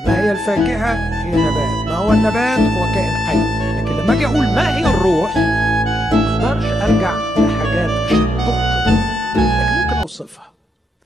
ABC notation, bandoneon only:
X:1
M:4/4
L:1/8
Q:1/4=119
K:A
V:1 name="Bandoneon"
g a f g a b2 e | a6 c d | e f2 a2 g2 f | e =f d4 c d |
^d f2 a2 g2 f |]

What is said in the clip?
ما هي الفاكهة؟ هي نبات. ما هو النبات؟ هو كائن حي. لكن لما أجي أقول ما هي الروح ما أقدرش أرجع لحاجات أشتقت منها. لكن ممكن أوصفها.